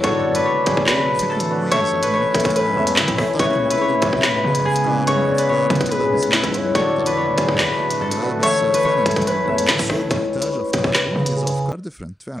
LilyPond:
<<
  \new Staff \with { instrumentName = "Soft synth lead" } { \time 4/4 \key cis \phrygian \tempo 4 = 143 r1 | r8 cis''8 b'8 a'8 cis''2 | e''2. r4 | r8 d''8 cis''8 b'8 gis'4 b'8 cis''8 |
d''2. r4 | r8 cis''8 b'8 a'8 cis''2 | r1 | }
  \new Staff \with { instrumentName = "Harp" } { \time 4/4 \key cis \phrygian cis''8. b'16 cis''4 b'4 a'8 r8 | cis''8. b'16 cis''4 b'4 e'4 | cis''8. b'16 cis''4 b'4 gis'8 r8 | cis''8. b'16 cis''4 b'4 e'4 |
cis''8. b'16 cis''4 b'4 a'8 r8 | cis''8. b'16 cis''4 b'4 e'4 | cis''8. b'16 cis''4 b'4 gis'8 r8 | }
  \new Staff \with { instrumentName = "Grand piano" } { \time 4/4 \key cis \phrygian <d d' fis' a'>4 r8 <d d' fis' gis'>4. r8 <d d' fis' b'>8 | <a a' cis'' e''>4 r8 <a a' cis'' e''>8. r16 <a a' cis'' e''>8. r16 <a a' cis'' e''>8 | <cis cis' e' b'>4 r8 <cis cis' e' cis''>4. r8 <cis cis' e' b'>8 | <cis cis' e' b'>4 r8 <cis cis' e' b'>8. r16 <cis cis' e' b'>8. r16 <cis cis' e' b'>8 |
<d d' fis' a'>4 r8 <d d' fis' gis'>4. r8 <d d' fis' b'>8 | <a a' cis'' e''>4 r8 <a a' cis'' e''>8. r16 <a a' cis'' e''>8. r16 <a a' cis'' e''>8 | r1 | }
  \new Staff \with { instrumentName = "Ambient pad" } { \time 4/4 \key cis \phrygian << { <d d' fis'>1 | <a cis'>1 | <cis gis b>1~ | <cis gis b>1 |
<d d' fis'>1 | <a cis'>1 | r1 | } \\ { a1 | e'1~ | e'1~ | e'1 |
a1 | e'1 | r1 | } >> }
  \new Staff \with { instrumentName = "808-style bass" } { \clef bass \time 4/4 \key cis \phrygian d,,4 fis,,8 d,,16 d,8 cis,,16 d,,4. | a,,4. a,,16 a,,8 b,,16 e,8 e16 a,16 a,,8 | cis,4 r8 cis,16 cis,8 cis16 cis4.~ | cis4. cis16 cis,8 cis16 cis,8. cis,8. |
d,,4 fis,,8 d,,16 d,8 cis,,16 d,,4. | a,,4. a,,16 a,,8 b,,16 e,8 e16 a,16 a,,8 | cis,4 r8 cis,16 cis,8 cis16 cis4. | }
  \new DrumStaff \with { instrumentName = "Drums" } \drummode { \time 4/4 <hh bd>8. hh16 r8 <hh bd>16 bd16 <hc hh sn>8. hh16 r16 hh8. | hh8. hh16 r8 <hh bd>32 hh32 <hh bd>32 hh32 hh8. hh16 <hc hh sn>16 <hh bd>16 <hho bd ss>8 | <hh bd>8. hh16 r8 <hh bd>16 bd16 <hc hh sn>8. hh16 r16 hh8. | hh8. hh16 r8 <hh bd>32 hh32 <hh bd>32 hh32 hh8. hh16 <hc hh sn>16 <hh bd>16 hh8 |
<hh bd>8. hh16 r8 <hh bd>16 bd16 <hc hh sn>8. hh16 r16 hh8. | hh8. hh16 r8 <hh bd>32 hh32 <hh bd>32 hh32 hh8. hh16 <hc hh sn>16 <hh bd>16 <hho bd ss>8 | <hh bd>8. hh16 r8 <hh bd>16 bd16 <hc hh sn>8. hh16 r16 hh8. | }
>>